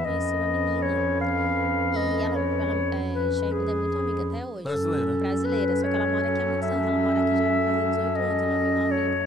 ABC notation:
X:1
M:12/8
L:1/8
Q:3/8=52
K:C#m
V:1 name="Clarinet"
d2 c ^e2 d c2 B G2 z | A2 B c2 e4 d2 c |]
V:2 name="Alto saxophone"
B8- B3 z | A12 |]
V:3 name="Clarinet"
C8- C3 z | C12 |]
V:4 name="Baritone saxophone" clef=bass
^E,,8- E,,3 z | F,,12 |]